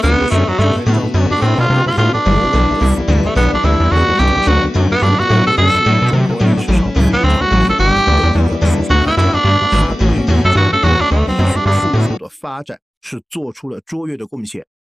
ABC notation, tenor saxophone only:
X:1
M:4/4
L:1/8
Q:"Swing" 1/4=217
K:D
V:1 name="Tenor saxophone"
B,2 A, F, A, z3 | z D =C =F2 F F D- | D4- D z2 A, | B, D E2 F2 G2 |
F z2 B, D F2 A | A4 z4 | z3 B, =C F2 A | G4 z4 |
F E E D4 z | z3 A F A F D | A, =C2 D D2 z2 |]